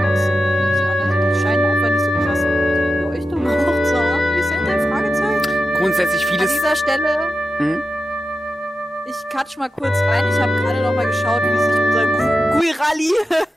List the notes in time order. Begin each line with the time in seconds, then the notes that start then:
Already playing: G2 G3 D4
0.00 F#4 B4 C#5
1.02 G2 G3 D4
1.07 F#4 B4 D5
2.15 E2 G3 D4
2.20 F#4 A4
2.26 C#5
3.36 E2 G3 D4
3.41 F#4 A4 B4
4.59 D2 A3 C#4
4.64 E4 F#4
4.68 D5
9.83 G2 B4
10.23 A3 B3 D4 F#4
10.63 C5
11.03 D5
11.42 A3 B3 D4 F#4
12.19 D2 E5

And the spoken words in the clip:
aussehen, nehme ich Mhm. an. Also die scheinen einfach nicht so krass die Beleuchtung auch zu haben wie Sentai Fragezeichen. Grundsätzlich An vieles. dieser Stelle Hm? Ich katsch mal kurz rein. Ich habe gerade noch mal geschaut, wie sich unser Gu Guirali